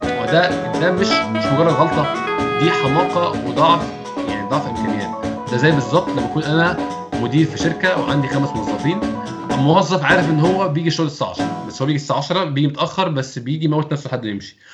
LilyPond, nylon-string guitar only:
\new Staff \with { instrumentName = "Nylon-string guitar" } { \clef bass \time 4/4 \key e \major \tempo 4 = 126 << { r8 b8 gis8 b8 r8 cis'4. | <e gis b>8 b2 dis'8 dis'8 gis'8 | <gis b fis'>2 <a cis' e'>4. a8 | <gis b fis'>4. gis8 <dis' gis'>2 |
<gis b fis'>4. gis8 <a cis' e'>2 | <fis gis b>16 r4 <fis gis b>16 <fis gis b>16 r16 <fis gis b>16 r4. r16 | <e gis b fis'>8 r2. r8 | } \\ { e,4 e4 a,4 gis,8 fis,8 | e,4 b,8 r8 dis4 b4 | e,4 fis,8 gis,8 a,4 e4 | e,4 e4 dis4 cis8 dis8 |
e,4 e4 a,4 gis,8 fis,8 | r1 | e,8 r2. r8 | } >> }